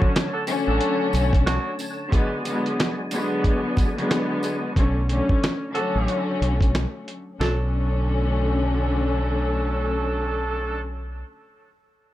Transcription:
Already playing: D3 F#3 A3 C#4 D4 F#4 C#5 A5
0.02 kick
0.16 snare, closed hi-hat
0.33 D4 F#4 A4
0.47 D3 F#3 A3 C#4, closed hi-hat, tambourine
0.68 A1 D4 F#4 A4
0.81 closed hi-hat
1.13 B1, closed hi-hat, tambourine
1.33 kick, closed hi-hat
1.47 F#3 D4 F#4, snare, closed hi-hat
1.79 closed hi-hat, tambourine
2.10 D3 F#3 G#3 B3 F#4 D5 G#5, kick, closed hi-hat
2.45 D3 F#3 G#3 B3, closed hi-hat, tambourine
2.66 closed hi-hat
2.80 snare, closed hi-hat
3.11 D3 F#3 G#3 B3, closed hi-hat, tambourine
3.44 kick, closed hi-hat
3.77 kick, closed hi-hat, tambourine
3.97 D3 F#3 G#3 B3, closed hi-hat
4.11 snare, closed hi-hat
4.43 closed hi-hat, tambourine
4.75 B1 D3 F#3 A3 C#4, kick, closed hi-hat
5.09 D3 F#3 A3 C#4, closed hi-hat
5.29 kick
5.44 snare, closed hi-hat
5.73 D3 F#3 A3 C#4 D4 F#4 A4, closed hi-hat
5.95 A1
6.08 closed hi-hat
6.41 B1, closed hi-hat
6.61 kick, closed hi-hat
6.75 snare, closed hi-hat
7.08 closed hi-hat
7.39 B1 D3 F#3 A3 C#4 D4 A4, snare

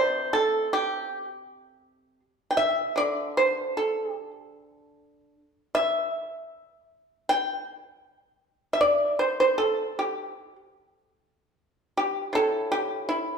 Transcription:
Already playing: C3 C5
0.33 A4
0.73 G4
2.51 G5
2.57 E5
2.96 D3 D5
3.37 C5
3.77 A4
4.11 G4
5.75 E5
7.29 G5
8.73 E5
8.81 D5
9.19 C5
9.40 C5
9.58 A4
9.99 G4
11.97 G4
12.33 A2 A4
12.72 G4
13.09 E4

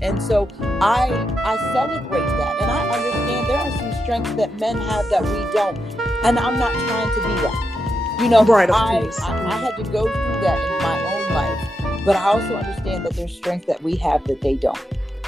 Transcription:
0.08 A1 A2 C#3 E3 A3 E4
0.59 E1 E2 C#3 E3 A3 E4 C#5
0.98 D5
1.09 A1 A2 C#3 E3 A3 E4 C#5
1.37 E5
1.60 E1 E2 C#3 E3 A3 E4
1.85 C2 E5
1.93 B1
1.99 C2
2.05 C#2
2.11 D2 C3 D3 F3 A3 D4 D5
2.62 A1 A2 C3 F3 A3 D4 G5
2.73 F5
2.98 A5
3.12 D2 C3 D3 F3 A3 D4
3.53 A5
3.65 A1 A2 C3 F3 A3 D4
3.79 F5
4.16 D2 D3 F3 A3 F4
4.68 A1 A2 D3 F3 A3 F4
4.73 A#4
5.11 C5
5.19 D2 D3 F3 A3 F4
5.24 D5
5.71 A1 A2 D3 F3 A3 F4
5.98 A#4
6.22 A#1 A#2 C3 F3 A#3 F4
6.48 G5
6.61 A5
6.72 F1 F2 C3 F3 A#3 F4 C6
7.10 A#5
7.24 A#1 A#2 C3 F3 A#3 F4 C6
7.61 A5
7.74 F1 F2 C3 F3 A#3 F4 A#5
8.01 D2
8.06 C#2
8.12 D2
8.18 D#2
8.25 E2 E3 G#3 B3 G#4
8.75 B1 B2 E3 G#3 B3 G#4
8.81 C#5
9.16 D#5
9.27 E2 E3 G#3 B3 G#4
9.31 E5
9.77 B1 B2 E3 G#3 B3 G#4
10.03 G1 C#5
10.11 F#1
10.16 G1
10.23 G#1
10.27 A1 A2 C#3 E3 A3 E4
10.56 A5
10.69 A#5
10.78 E1 E2 C#3 E3 A3 E4 A5
10.93 A5
11.05 C#6
11.18 C#6
11.30 A1 A2 C#3 E3 A3 E4 A5
11.43 A#5
11.59 A5
11.69 A5
11.81 E1 E2 C#3 E3 A3 E4 D5 A#5
11.95 A5
12.10 E5
12.33 D2 D3 F3 A3 F4 F5
12.62 G5
12.84 A1 A2 D3 F3 A3 F4 F5

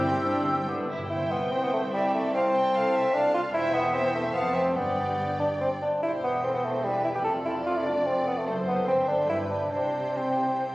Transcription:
Already playing: G1 G2 C3 G3 C4 E4 G4 E5 G5 E6
0.24 D4
0.45 C4
0.67 G2 D3 G3 B3 D4 D6
0.75 G2
0.83 G2
0.90 G2 E4
0.99 G2
1.10 C2 E4 C5 E5 G5
1.31 B3
1.51 C4 C5 E5
1.63 B3
1.73 A3
1.92 G3 D5 E5 G5
2.14 A3
2.33 C4 C5 F5 A5
2.55 G5
2.73 A4 F5
2.94 E5
3.13 D4 A4 F5 A5
3.34 F4
3.53 E1 E2 E4 C5 E5 G5
3.74 B3
3.93 C4 C5 E5 G5
4.05 B3
4.15 A3
4.33 F1 F2 B3 C5 F5 A5
4.54 C4 E5
4.74 G1 G2 B3 G4 D5 G5
5.39 D4
5.61 C4
5.82 D4
6.02 E1 E2 E4 G4 C5 G5
6.24 B3
6.44 C4 A4 C5
6.54 B3
6.64 A3
6.84 G3 G4 B4 E5
7.04 E4
7.15 G4
7.24 F1 F2 F4 A4 D5
7.45 E4
7.65 F4 A4 D5
7.76 E4
7.86 D4
8.06 C4 A4
8.27 B3
8.37 A3
8.46 F#1 F#2 A3 A4 C5
8.67 B3
8.87 G1 G2 C4 E5
9.08 D4
9.28 G1 G2 E4 G4 B4 G5
9.50 D4
9.71 C2 C3 D4 G4 C5 G5
10.16 C4

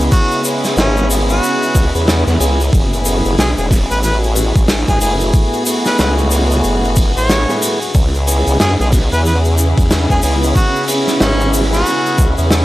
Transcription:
Already playing: C#2 C#3 G#3 B3 C#4 E4 G#4 E5
0.00 open hi-hat, shaker
0.12 F#4, kick, open hi-hat, shaker
0.31 open hi-hat, shaker
0.44 B3 C#4 E4 G#4, open hi-hat, shaker
0.64 snare, open hi-hat, shaker
0.77 G#1 C#4, snare, shaker
0.97 shaker
1.10 open hi-hat, shaker
1.30 F#4, open hi-hat, shaker
1.43 open hi-hat, shaker
1.62 open hi-hat, shaker
1.75 C#2, kick, open hi-hat, shaker
1.95 E2 B3 C#4 E4 G#4, open hi-hat, shaker
2.07 snare, open hi-hat, shaker
2.27 E2, snare, open hi-hat, shaker
2.40 C#2 B3 C#4 E4 G#4, open hi-hat, shaker
2.60 open hi-hat, shaker
2.73 F#1 A2 B3 F#4 G#4, kick, open hi-hat, shaker
2.93 open hi-hat, shaker
3.05 A3 B3 E4 G#4, open hi-hat, shaker
3.25 F#1, open hi-hat, shaker
3.38 B1 G#4, snare, open hi-hat, shaker
3.58 E1 G#4, open hi-hat, shaker
3.60 open hi-hat
3.64 open hi-hat
3.67 open hi-hat
3.69 kick, snare, open hi-hat
3.71 open hi-hat, shaker
3.91 A1 B4, open hi-hat, shaker
4.03 B4, open hi-hat, shaker
4.23 open hi-hat, shaker
4.35 open hi-hat, shaker
4.55 A1, kick, open hi-hat, shaker
4.68 snare, open hi-hat, shaker
4.88 A1 G#4, kick, open hi-hat, shaker
5.01 F#1 A3 B3 E4 G#4, open hi-hat, shaker
5.20 open hi-hat, shaker
5.33 F#4, kick, open hi-hat, shaker
5.53 open hi-hat, shaker
5.66 A3 B3 E4 G#4, open hi-hat, shaker
5.85 B4, snare, open hi-hat, shaker
5.99 C#2 B4, snare, open hi-hat, shaker
6.18 open hi-hat, shaker
6.31 open hi-hat, shaker
6.51 open hi-hat, shaker
6.64 F#1, open hi-hat, shaker
6.84 open hi-hat, shaker
6.96 kick, open hi-hat, shaker
7.17 A1 A3 B3 E4 G#4 C#5, open hi-hat, shaker
7.29 snare, open hi-hat, shaker
7.49 A3 B3 E4 G#4, snare, open hi-hat, shaker
7.56 open hi-hat
7.62 open hi-hat, shaker
7.72 open hi-hat
7.82 open hi-hat, shaker
7.95 C#2 C#3 C#4 E4 G#4, kick, open hi-hat, shaker
8.14 open hi-hat, shaker
8.27 B3 C#4 E4 G#4, open hi-hat, shaker
8.34 E5
8.46 C#2 G#4, open hi-hat, shaker
8.60 F#2 G#4, snare, open hi-hat, shaker
8.80 B1 G#4, open hi-hat, shaker
8.93 kick, snare, open hi-hat, shaker
9.12 E2 B4, open hi-hat, shaker
9.25 B4, open hi-hat, shaker
9.45 open hi-hat, shaker
9.58 shaker
9.78 E2, kick, open hi-hat, shaker
9.91 snare, open hi-hat, shaker
10.10 E2 G#4, kick, open hi-hat, shaker
10.22 C#2 B3 C#4 E4 G#4, open hi-hat, shaker
10.43 open hi-hat, shaker
10.56 C#4 F#4, kick, open hi-hat, shaker
10.75 open hi-hat, shaker
10.77 open hi-hat
10.79 open hi-hat
10.81 open hi-hat
10.83 open hi-hat
10.85 open hi-hat
10.86 open hi-hat
10.88 B3 C#4 E4 G#4, open hi-hat, shaker
11.07 snare, open hi-hat, shaker
11.20 G#1 C#4, snare, open hi-hat, shaker
11.40 open hi-hat, shaker
11.53 open hi-hat, shaker
11.59 snare
11.64 snare
11.72 F#4, snare, open hi-hat, shaker
11.75 snare
11.81 snare
11.86 open hi-hat, shaker
12.06 open hi-hat, shaker
12.18 C#2, kick, shaker
12.38 E2 B3 C#4 E4 G#4, open hi-hat, shaker
12.51 snare, open hi-hat, shaker

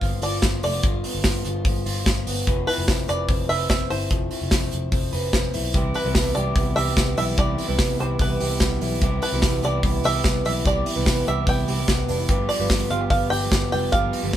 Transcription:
Already playing: G2 B3 F4 F5
0.01 G1 F3, kick, hi-hat pedal, open hi-hat
0.22 G1 F4 D5, hi-hat pedal, open hi-hat
0.42 G1 F3, kick, snare, open hi-hat
0.63 F1 A3 D5, hi-hat pedal, open hi-hat
0.73 B3
0.83 G1 G2 F4, kick, hi-hat pedal, open hi-hat
1.04 B3, hi-hat pedal, open hi-hat
1.15 G1
1.24 G1 F3, kick, snare, hi-hat pedal, open hi-hat
1.44 G1 F4, hi-hat pedal, open hi-hat
1.65 G1 F3, kick, hi-hat pedal, open hi-hat
1.86 G1 F4, hi-hat pedal, open hi-hat
2.06 G1 F3, kick, snare, hi-hat pedal, open hi-hat
2.27 G1 B3, hi-hat pedal, open hi-hat
2.47 F1 F3 B4, kick, hi-hat pedal, open hi-hat
2.67 E4 B4, hi-hat pedal, open hi-hat
2.78 F1
2.88 F1 C4, kick, snare, hi-hat pedal, open hi-hat
3.08 F1 B4 D5, hi-hat pedal, open hi-hat
3.28 F1 C4, kick, hi-hat pedal, open hi-hat
3.49 F1 B4 E5, hi-hat pedal, open hi-hat
3.69 F1 C4 E5, kick, snare, hi-hat pedal, open hi-hat
3.90 G1 E4 C5, hi-hat pedal, open hi-hat
4.11 F1 F3, kick, hi-hat pedal, open hi-hat
4.31 E4, hi-hat pedal, open hi-hat
4.42 F1
4.51 F1 C4, kick, snare, hi-hat pedal, open hi-hat
4.71 F1, hi-hat pedal, open hi-hat
4.92 F1 C4, kick, hi-hat pedal, open hi-hat
5.12 F1 B4, hi-hat pedal, open hi-hat
5.33 F1 C4, kick, snare, hi-hat pedal, open hi-hat
5.53 B1 E4, hi-hat pedal, open hi-hat
5.74 C2 C3 E3 G3 B3 E4 G4, kick, hi-hat pedal, open hi-hat
5.94 E4 B4, hi-hat pedal, open hi-hat
6.05 C2 C3 E3 G3 B3 E4
6.15 C2 B3, kick, snare, hi-hat pedal, open hi-hat
6.35 C2 E3 G3 B3 E4 G4 D5, hi-hat pedal, open hi-hat
6.55 C2 E3 G3 B3 E4, kick, hi-hat pedal, open hi-hat
6.76 C2 G4 E5, hi-hat pedal, open hi-hat
6.86 G3 B3 E4
6.97 C2 B3, kick, snare, hi-hat pedal, open hi-hat
7.17 B1 E3 G3 B3 E4 E5, hi-hat pedal, open hi-hat
7.37 C2 C3 E3 G3 B3 E4 G4 D5, kick, hi-hat pedal, open hi-hat
7.58 E4, hi-hat pedal, open hi-hat
7.67 C2 C3 E3 G3 B3 E4
7.79 C2 B3, kick, snare, hi-hat pedal, open hi-hat
7.98 C2 E3 G3 B3 E4 G4 C5, hi-hat pedal, open hi-hat
8.18 C2 E3 G3 B3 E4 B4, kick, hi-hat pedal, open hi-hat
8.40 C2 G4, hi-hat pedal, open hi-hat
8.49 G3 B3 E4
8.60 C2 B3, kick, snare, hi-hat pedal, open hi-hat
8.80 B1 E3 G3 B3 E4, hi-hat pedal, open hi-hat
9.01 C2 C3 E3 G3 B3 E4 G4, kick, hi-hat pedal, open hi-hat
9.22 E4 B4, hi-hat pedal, open hi-hat
9.33 C2 C3 E3 G3 B3 E4
9.42 C2 B3, kick, snare, hi-hat pedal, open hi-hat
9.62 C2 E3 G3 B3 E4 G4 D5, hi-hat pedal, open hi-hat
9.83 C2 E3 G3 B3 E4, kick, hi-hat pedal, open hi-hat
10.04 C2 G4 E5, hi-hat pedal, open hi-hat
10.14 G3 B3 E4
10.24 C2 B3, kick, snare, hi-hat pedal, open hi-hat
10.45 B1 E3 G3 B3 E4 E5, hi-hat pedal, open hi-hat
10.65 C2 C3 E3 G3 B3 E4 G4 D5, kick, hi-hat pedal, open hi-hat
10.86 E4, hi-hat pedal, open hi-hat
10.96 C2 C3 E3 G3 B3 E4
11.06 C2 B3, kick, snare, hi-hat pedal, open hi-hat
11.26 C2 E3 G3 B3 E4 G4 E5, hi-hat pedal, open hi-hat
11.46 C2 E3 G3 B3 E4 G5, kick, hi-hat pedal, open hi-hat
11.67 C2 G4, hi-hat pedal, open hi-hat
11.77 G3 B3 E4
11.88 C2 B3, kick, snare, hi-hat pedal, open hi-hat
12.08 F1 E3 G3 B3 D4 E4, hi-hat pedal, open hi-hat
12.19 E4
12.28 G1 G2 F3 G3 B3 G4, kick, hi-hat pedal, open hi-hat
12.49 F4 D5, hi-hat pedal, open hi-hat
12.59 G1 G2 D3 F3 G3 B3 G4
12.70 G1 B3, kick, snare, hi-hat pedal, open hi-hat
12.90 G1 F3 G3 B3 F4 G4 F5, hi-hat pedal, open hi-hat
13.01 G4
13.10 G1 F3 G3 B3 G4 F5, kick, hi-hat pedal, open hi-hat
13.30 G1 G4 G5, hi-hat pedal, open hi-hat
13.41 F3 G3 B3 G4
13.51 G1 B3, kick, snare, hi-hat pedal, open hi-hat
13.71 F1 F3 G3 B3 F4 G4 G5, hi-hat pedal, open hi-hat
13.92 G1 G2 F3 G3 B3 G4 F5, kick, hi-hat pedal, open hi-hat
14.13 F4, hi-hat pedal, open hi-hat
14.22 G1 G2 D3 F3 G3 B3 G4
14.33 kick, snare

